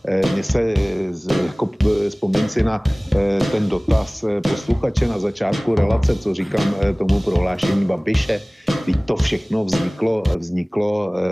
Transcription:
0.23 snare, open hi-hat
0.49 kick
0.76 kick, open hi-hat
1.29 snare, open hi-hat
1.81 kick, open hi-hat
2.33 snare, open hi-hat
2.59 kick
2.85 kick, open hi-hat
3.12 kick
3.40 snare, open hi-hat
3.91 kick, open hi-hat
4.44 snare, open hi-hat
4.70 kick
4.97 kick, open hi-hat
5.52 snare
5.77 mid tom
5.91 floor tom
6.03 kick, open hi-hat
6.57 snare, open hi-hat
6.83 kick
7.09 kick, open hi-hat
7.36 kick
7.62 snare, open hi-hat
8.14 kick, open hi-hat
8.67 snare, open hi-hat
8.93 kick
9.19 kick, open hi-hat
9.72 snare, open hi-hat
10.25 kick, open hi-hat

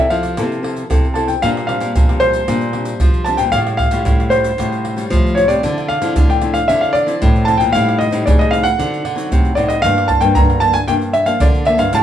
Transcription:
Already playing: C3
0.00 E5
0.10 F3 C4 E4 A4 F5, pandeiro
0.23 pandeiro, tamborim, shaker
0.37 C3 F3 C4 E4 A4, pandeiro, tamborim, shaker, surdo
0.52 pandeiro, shaker
0.62 C4 E4 A4, pandeiro, tamborim
0.76 pandeiro, shaker
0.90 C3 C4 E4 A4, pandeiro, tamborim, shaker, surdo
1.05 pandeiro, shaker
1.14 C4 E4 A4 A5, pandeiro, tamborim
1.28 G5, pandeiro, shaker
1.42 A#2 G3 C4 D4 F5, pandeiro, shaker, surdo
1.57 pandeiro, tamborim, shaker
1.67 G3 C4 D4 F5, pandeiro, tamborim
1.80 A#2, pandeiro, shaker
1.95 A#2 F3, pandeiro, shaker, surdo
2.09 G3 C4 D4, pandeiro, tamborim, shaker
2.20 C5, pandeiro, tamborim
2.33 pandeiro, shaker
2.48 A#2 G3 C4 D4, pandeiro, tamborim, shaker, surdo
2.61 pandeiro, shaker
2.73 G3 C4 D4, pandeiro, tamborim
2.85 pandeiro, shaker
3.00 F3, pandeiro, shaker, surdo
3.14 pandeiro, shaker
3.24 G3 C4 D4 A5, pandeiro, tamborim, shaker
3.37 A#2 G5, pandeiro, shaker
3.52 A2 G3 C#4 F4 F5, pandeiro, shaker, surdo
3.67 pandeiro, tamborim, shaker
3.77 F5, pandeiro, tamborim, surdo
3.91 A2 G3 C#4 F4, pandeiro, shaker
4.05 A2, pandeiro, shaker, surdo
4.20 pandeiro, tamborim, shaker
4.30 G3 C#4 F4 C5, pandeiro, tamborim, shaker
4.44 pandeiro, shaker
4.58 A2 G3 C#4 F4, pandeiro, tamborim, shaker, surdo
4.72 pandeiro, shaker
4.85 pandeiro, tamborim
4.96 G3 C#4 F4, pandeiro, shaker
5.10 A2 F3, pandeiro, shaker, surdo
5.27 pandeiro, shaker
5.35 G3 C#4 F4 C#5, pandeiro, tamborim, shaker
5.48 C3 D5, pandeiro, shaker
5.63 D3 F3 C4 E4, pandeiro, shaker, surdo
5.78 pandeiro, tamborim, shaker
5.88 F5, pandeiro, tamborim
6.02 D3 F3 C4 E4, pandeiro, shaker
6.16 A2 D3, pandeiro, shaker, surdo
6.30 G5, pandeiro, tamborim, shaker
6.41 F3 C4 E4, pandeiro, tamborim, shaker
6.54 F5, pandeiro, shaker
6.68 D3 F3 C4 E4 E5, pandeiro, tamborim, shaker, surdo
6.81 F5, pandeiro, shaker
6.93 D5, pandeiro, tamborim, shaker
7.06 F3 C4 E4, pandeiro, shaker
7.21 A2, pandeiro, shaker, surdo
7.36 pandeiro, shaker
7.45 F3 C4 E4 A5, pandeiro, tamborim, shaker
7.58 A#2 G5, pandeiro, shaker
7.73 A2 G3 C4 D#4 F5, pandeiro, shaker, surdo
7.89 pandeiro, tamborim, shaker
7.99 D#5, pandeiro, tamborim, shaker
8.11 A2 G3 C4 D#4, pandeiro, shaker
8.25 A2 C#3 D5, pandeiro, shaker, surdo
8.39 D#5, pandeiro, tamborim, shaker
8.50 G3 C4 D#4 F5, pandeiro, tamborim, shaker
8.63 F#5, pandeiro, shaker
8.78 D3 F#3 C4 D#4, pandeiro, tamborim, shaker, surdo
8.94 pandeiro, shaker
9.05 D3, pandeiro, tamborim
9.15 F#3 C4 D#4, pandeiro, shaker
9.30 A2 C3, pandeiro, shaker, surdo
9.45 pandeiro, shaker
9.55 A2 F#3 C4 D#4 D5, pandeiro, tamborim, shaker
9.69 D#5, pandeiro, shaker
9.82 G2 F3 A#3 D4 F5, pandeiro, shaker, surdo
9.98 pandeiro, tamborim, shaker
10.08 A5, pandeiro, tamborim, surdo
10.20 G2 F3 A#3 D4 G5, pandeiro, shaker
10.35 G2 D3 A#5, pandeiro, shaker, surdo
10.50 pandeiro, tamborim, shaker
10.60 F3 A#3 D4 A5, pandeiro, tamborim
10.73 G#5, pandeiro, shaker
10.88 G2 F3 A#3 D4 G5, pandeiro, tamborim, shaker, surdo
11.01 pandeiro, shaker
11.13 E5, pandeiro, tamborim, shaker
11.26 F3 A#3 D4 F5, pandeiro, shaker
11.40 D3 D5, pandeiro, shaker, surdo
11.54 pandeiro, shaker
11.65 F3 A#3 D4 E5, pandeiro, tamborim
11.78 G2 F5, pandeiro, shaker
11.93 A2 G3 C#4 E4 A5, pandeiro, shaker, surdo

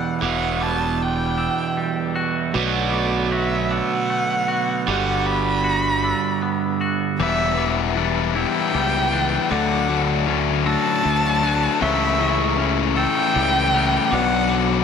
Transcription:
Already playing: E2 B2 E3 G3 D4 F#4 D5 F#5 F#6
0.21 E1 E2 B2 E3 E4 F#5 D6
0.60 G3 A5 D6
1.01 G5
1.38 D4 E6
1.77 G3
2.15 F#4 F#6
2.53 B1 B2 D3 F#3 A3 F#4 B4 D5 D6
2.58 B3
2.93 A3 D6
3.31 F#4 E5
3.71 D4 F#5 E6
4.10 A3
4.48 F#4 F#6
4.86 G1 G2 D3 G3 F#4 F#5 D6
5.26 B3 B5 D6
5.64 F#4
6.04 D4 E6
6.42 B3
6.81 F#4 F#6
7.18 E1 E2 E3 G3 B3 E4 G4 E5 D6
7.57 E3 G3 B3 E4 D6
7.96 E3 G3 B3 D4 E4
8.35 E3 G3 B3 E4 G5 E6
8.74 C#2 E3 G3 B3 E4
9.12 E3 G3 B3 D4 E4 F#6
9.50 D2 D3 F#3 A3 D4 F#4 A4 F#5 D6
9.89 D3 F#3 A3 D4 D6
10.27 D3 F#3 A3 C#4 D4
10.65 D3 F#3 A3 D4 F#4 A5 E6
11.03 D2 D3 F#3 A3 D4
11.42 D3 F#3 A3 D4 F#6
11.80 C#2 C#3 E3 A3 E4 G4 E5 C#6
12.19 C#3 E3 A3 E4 C#6
12.58 C#3 E3 A3 C#4 E4
12.96 C#3 E3 A3 E4 A4 G5 E6
13.34 C#2 C#3 E3 G3 A3 E4
13.73 C#3 E3 A3 C#4 E4 F#6
14.11 B1 B2 F#3 B3 D4 F#4 D5 F#5 D6
14.49 B2 F#3 B3 D4 D6

